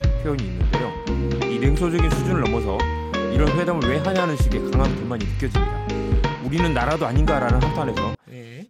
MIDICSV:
0, 0, Header, 1, 6, 480
1, 0, Start_track
1, 0, Tempo, 689655
1, 28, Time_signature, 4, 2, 24, 8
1, 5672, End_track
2, 0, Start_track
2, 0, Title_t, "Hollow-body jazz guitar"
2, 0, Program_c, 0, 26
2, 0, Note_on_c, 0, 73, 90
2, 237, Note_off_c, 0, 73, 0
2, 521, Note_on_c, 0, 70, 81
2, 987, Note_on_c, 0, 67, 79
2, 1009, Note_off_c, 0, 70, 0
2, 1383, Note_off_c, 0, 67, 0
2, 1386, Note_on_c, 0, 68, 82
2, 1701, Note_off_c, 0, 68, 0
2, 1704, Note_on_c, 0, 67, 77
2, 1929, Note_off_c, 0, 67, 0
2, 1946, Note_on_c, 0, 70, 91
2, 2170, Note_off_c, 0, 70, 0
2, 2183, Note_on_c, 0, 73, 102
2, 2426, Note_off_c, 0, 73, 0
2, 2429, Note_on_c, 0, 72, 96
2, 2666, Note_off_c, 0, 72, 0
2, 2669, Note_on_c, 0, 73, 93
2, 2910, Note_off_c, 0, 73, 0
2, 2913, Note_on_c, 0, 72, 88
2, 3603, Note_off_c, 0, 72, 0
2, 3871, Note_on_c, 0, 68, 84
2, 4347, Note_off_c, 0, 68, 0
2, 4350, Note_on_c, 0, 70, 95
2, 4414, Note_off_c, 0, 70, 0
2, 4590, Note_on_c, 0, 70, 87
2, 5041, Note_off_c, 0, 70, 0
2, 5066, Note_on_c, 0, 68, 98
2, 5303, Note_off_c, 0, 68, 0
2, 5306, Note_on_c, 0, 70, 98
2, 5546, Note_off_c, 0, 70, 0
2, 5548, Note_on_c, 0, 72, 105
2, 5672, Note_off_c, 0, 72, 0
2, 5672, End_track
3, 0, Start_track
3, 0, Title_t, "Tine electric piano"
3, 0, Program_c, 1, 4
3, 738, Note_on_c, 1, 56, 64
3, 745, Note_on_c, 1, 60, 60
3, 751, Note_on_c, 1, 61, 61
3, 756, Note_on_c, 1, 65, 61
3, 764, Note_on_c, 1, 70, 75
3, 1430, Note_off_c, 1, 56, 0
3, 1434, Note_off_c, 1, 60, 0
3, 1437, Note_off_c, 1, 61, 0
3, 1439, Note_off_c, 1, 65, 0
3, 1443, Note_off_c, 1, 70, 0
3, 1453, Note_on_c, 1, 56, 68
3, 1461, Note_on_c, 1, 60, 65
3, 1466, Note_on_c, 1, 61, 56
3, 1470, Note_on_c, 1, 65, 60
3, 1476, Note_on_c, 1, 67, 70
3, 1651, Note_off_c, 1, 56, 0
3, 1656, Note_off_c, 1, 60, 0
3, 1658, Note_off_c, 1, 61, 0
3, 1660, Note_off_c, 1, 65, 0
3, 1663, Note_off_c, 1, 67, 0
3, 2174, Note_on_c, 1, 55, 64
3, 2179, Note_on_c, 1, 58, 55
3, 2186, Note_on_c, 1, 61, 55
3, 2191, Note_on_c, 1, 65, 51
3, 2196, Note_on_c, 1, 69, 53
3, 2244, Note_on_c, 1, 70, 66
3, 2251, Note_off_c, 1, 69, 0
3, 2868, Note_off_c, 1, 55, 0
3, 2871, Note_off_c, 1, 58, 0
3, 2874, Note_off_c, 1, 61, 0
3, 2876, Note_off_c, 1, 65, 0
3, 2903, Note_off_c, 1, 70, 0
3, 3130, Note_on_c, 1, 55, 63
3, 3132, Note_on_c, 1, 60, 56
3, 3143, Note_on_c, 1, 61, 56
3, 3147, Note_on_c, 1, 65, 59
3, 3153, Note_on_c, 1, 67, 70
3, 3506, Note_off_c, 1, 55, 0
3, 3507, Note_off_c, 1, 60, 0
3, 3512, Note_off_c, 1, 61, 0
3, 3514, Note_off_c, 1, 65, 0
3, 3517, Note_off_c, 1, 67, 0
3, 4086, Note_on_c, 1, 56, 71
3, 4097, Note_on_c, 1, 60, 54
3, 4101, Note_on_c, 1, 63, 62
3, 4106, Note_on_c, 1, 67, 59
3, 4109, Note_on_c, 1, 70, 71
3, 4288, Note_off_c, 1, 56, 0
3, 4294, Note_off_c, 1, 60, 0
3, 4296, Note_off_c, 1, 63, 0
3, 4298, Note_off_c, 1, 67, 0
3, 4300, Note_off_c, 1, 70, 0
3, 5044, Note_on_c, 1, 56, 69
3, 5051, Note_on_c, 1, 60, 63
3, 5056, Note_on_c, 1, 63, 65
3, 5058, Note_on_c, 1, 79, 64
3, 5064, Note_on_c, 1, 72, 77
3, 5672, Note_off_c, 1, 56, 0
3, 5672, Note_off_c, 1, 60, 0
3, 5672, Note_off_c, 1, 63, 0
3, 5672, Note_off_c, 1, 72, 0
3, 5672, Note_off_c, 1, 79, 0
3, 5672, End_track
4, 0, Start_track
4, 0, Title_t, "Upright bass"
4, 0, Program_c, 2, 32
4, 30, Note_on_c, 2, 34, 92
4, 405, Note_off_c, 2, 34, 0
4, 749, Note_on_c, 2, 36, 75
4, 936, Note_off_c, 2, 36, 0
4, 1387, Note_on_c, 2, 37, 84
4, 1450, Note_off_c, 2, 37, 0
4, 1466, Note_on_c, 2, 36, 89
4, 1654, Note_off_c, 2, 36, 0
4, 1707, Note_on_c, 2, 37, 80
4, 1895, Note_off_c, 2, 37, 0
4, 1951, Note_on_c, 2, 39, 95
4, 2326, Note_off_c, 2, 39, 0
4, 2667, Note_on_c, 2, 41, 88
4, 2855, Note_off_c, 2, 41, 0
4, 3304, Note_on_c, 2, 43, 103
4, 3369, Note_off_c, 2, 43, 0
4, 3381, Note_on_c, 2, 41, 91
4, 3623, Note_on_c, 2, 31, 76
4, 3633, Note_off_c, 2, 41, 0
4, 3813, Note_off_c, 2, 31, 0
4, 3865, Note_on_c, 2, 32, 82
4, 4241, Note_off_c, 2, 32, 0
4, 4582, Note_on_c, 2, 34, 85
4, 4772, Note_off_c, 2, 34, 0
4, 5223, Note_on_c, 2, 36, 92
4, 5288, Note_off_c, 2, 36, 0
4, 5302, Note_on_c, 2, 34, 93
4, 5492, Note_off_c, 2, 34, 0
4, 5540, Note_on_c, 2, 29, 81
4, 5672, Note_off_c, 2, 29, 0
4, 5672, End_track
5, 0, Start_track
5, 0, Title_t, "Muted upright bass strokes"
5, 666, Note_on_c, 9, 29, 48
5, 735, Note_off_c, 9, 29, 0
5, 2587, Note_on_c, 9, 29, 47
5, 2656, Note_off_c, 9, 29, 0
5, 4503, Note_on_c, 9, 29, 52
5, 4572, Note_off_c, 9, 29, 0
5, 5672, End_track
6, 0, Start_track
6, 0, Title_t, "Drums"
6, 26, Note_on_c, 9, 51, 62
6, 28, Note_on_c, 9, 36, 95
6, 96, Note_off_c, 9, 51, 0
6, 98, Note_off_c, 9, 36, 0
6, 270, Note_on_c, 9, 51, 57
6, 339, Note_off_c, 9, 51, 0
6, 423, Note_on_c, 9, 36, 73
6, 436, Note_on_c, 9, 38, 31
6, 492, Note_off_c, 9, 36, 0
6, 505, Note_off_c, 9, 38, 0
6, 510, Note_on_c, 9, 44, 54
6, 510, Note_on_c, 9, 51, 65
6, 512, Note_on_c, 9, 38, 102
6, 580, Note_off_c, 9, 44, 0
6, 580, Note_off_c, 9, 51, 0
6, 582, Note_off_c, 9, 38, 0
6, 746, Note_on_c, 9, 51, 58
6, 815, Note_off_c, 9, 51, 0
6, 913, Note_on_c, 9, 51, 39
6, 919, Note_on_c, 9, 38, 34
6, 983, Note_off_c, 9, 51, 0
6, 986, Note_on_c, 9, 51, 77
6, 989, Note_off_c, 9, 38, 0
6, 1055, Note_off_c, 9, 51, 0
6, 1147, Note_on_c, 9, 36, 103
6, 1217, Note_off_c, 9, 36, 0
6, 1230, Note_on_c, 9, 51, 55
6, 1299, Note_off_c, 9, 51, 0
6, 1383, Note_on_c, 9, 51, 46
6, 1385, Note_on_c, 9, 36, 96
6, 1452, Note_off_c, 9, 51, 0
6, 1455, Note_off_c, 9, 36, 0
6, 1466, Note_on_c, 9, 44, 43
6, 1466, Note_on_c, 9, 51, 56
6, 1476, Note_on_c, 9, 38, 109
6, 1536, Note_off_c, 9, 44, 0
6, 1536, Note_off_c, 9, 51, 0
6, 1545, Note_off_c, 9, 38, 0
6, 1710, Note_on_c, 9, 51, 67
6, 1780, Note_off_c, 9, 51, 0
6, 1947, Note_on_c, 9, 51, 64
6, 2016, Note_off_c, 9, 51, 0
6, 2187, Note_on_c, 9, 51, 67
6, 2256, Note_off_c, 9, 51, 0
6, 2339, Note_on_c, 9, 36, 80
6, 2349, Note_on_c, 9, 38, 30
6, 2408, Note_off_c, 9, 36, 0
6, 2415, Note_on_c, 9, 44, 51
6, 2415, Note_on_c, 9, 51, 67
6, 2417, Note_off_c, 9, 38, 0
6, 2417, Note_on_c, 9, 38, 104
6, 2484, Note_off_c, 9, 44, 0
6, 2484, Note_off_c, 9, 51, 0
6, 2487, Note_off_c, 9, 38, 0
6, 2656, Note_on_c, 9, 51, 62
6, 2726, Note_off_c, 9, 51, 0
6, 2816, Note_on_c, 9, 51, 42
6, 2822, Note_on_c, 9, 38, 31
6, 2886, Note_off_c, 9, 51, 0
6, 2892, Note_off_c, 9, 38, 0
6, 2893, Note_on_c, 9, 51, 77
6, 2962, Note_off_c, 9, 51, 0
6, 3062, Note_on_c, 9, 36, 102
6, 3131, Note_off_c, 9, 36, 0
6, 3142, Note_on_c, 9, 51, 52
6, 3212, Note_off_c, 9, 51, 0
6, 3290, Note_on_c, 9, 51, 46
6, 3301, Note_on_c, 9, 36, 90
6, 3359, Note_off_c, 9, 51, 0
6, 3371, Note_off_c, 9, 36, 0
6, 3373, Note_on_c, 9, 44, 51
6, 3373, Note_on_c, 9, 51, 63
6, 3382, Note_on_c, 9, 38, 98
6, 3442, Note_off_c, 9, 44, 0
6, 3442, Note_off_c, 9, 51, 0
6, 3452, Note_off_c, 9, 38, 0
6, 3623, Note_on_c, 9, 51, 67
6, 3693, Note_off_c, 9, 51, 0
6, 3861, Note_on_c, 9, 51, 62
6, 3863, Note_on_c, 9, 36, 102
6, 3930, Note_off_c, 9, 51, 0
6, 3932, Note_off_c, 9, 36, 0
6, 4103, Note_on_c, 9, 51, 66
6, 4172, Note_off_c, 9, 51, 0
6, 4259, Note_on_c, 9, 36, 81
6, 4271, Note_on_c, 9, 38, 29
6, 4329, Note_off_c, 9, 36, 0
6, 4341, Note_off_c, 9, 38, 0
6, 4342, Note_on_c, 9, 44, 51
6, 4342, Note_on_c, 9, 51, 76
6, 4344, Note_on_c, 9, 38, 102
6, 4411, Note_off_c, 9, 44, 0
6, 4411, Note_off_c, 9, 51, 0
6, 4414, Note_off_c, 9, 38, 0
6, 4578, Note_on_c, 9, 51, 72
6, 4648, Note_off_c, 9, 51, 0
6, 4740, Note_on_c, 9, 51, 39
6, 4746, Note_on_c, 9, 38, 37
6, 4810, Note_off_c, 9, 51, 0
6, 4810, Note_on_c, 9, 51, 72
6, 4815, Note_off_c, 9, 38, 0
6, 4880, Note_off_c, 9, 51, 0
6, 4982, Note_on_c, 9, 36, 110
6, 5052, Note_off_c, 9, 36, 0
6, 5066, Note_on_c, 9, 51, 53
6, 5136, Note_off_c, 9, 51, 0
6, 5214, Note_on_c, 9, 51, 42
6, 5222, Note_on_c, 9, 36, 108
6, 5284, Note_off_c, 9, 51, 0
6, 5291, Note_off_c, 9, 36, 0
6, 5298, Note_on_c, 9, 44, 46
6, 5298, Note_on_c, 9, 51, 67
6, 5308, Note_on_c, 9, 38, 102
6, 5368, Note_off_c, 9, 44, 0
6, 5368, Note_off_c, 9, 51, 0
6, 5377, Note_off_c, 9, 38, 0
6, 5545, Note_on_c, 9, 51, 63
6, 5615, Note_off_c, 9, 51, 0
6, 5672, End_track
0, 0, End_of_file